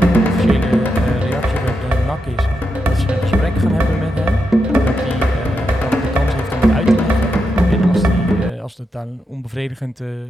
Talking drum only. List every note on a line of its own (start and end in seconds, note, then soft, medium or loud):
0.02 0.17 F3 medium
0.15 0.44 A3 medium
0.44 0.51 A3 medium
0.49 0.74 G3 medium
0.73 1.44 A3 medium
3.33 3.60 G3 medium
3.63 3.72 A3 medium
3.70 4.54 G3 medium
4.52 4.71 A3 medium
4.69 4.78 D4 medium
4.76 5.70 C4 medium
5.93 6.37 C4 loud
6.64 6.86 A3 loud
6.88 7.37 A3 medium
7.36 7.56 G3 medium
7.56 7.74 F3 medium
7.56 7.61 G3 medium
7.72 7.80 G3 medium
7.80 7.97 F3 medium
7.80 7.85 G3 medium
7.96 8.08 G3 medium
8.06 8.32 F3 medium
8.31 8.46 G3 medium
8.46 8.49 G3 soft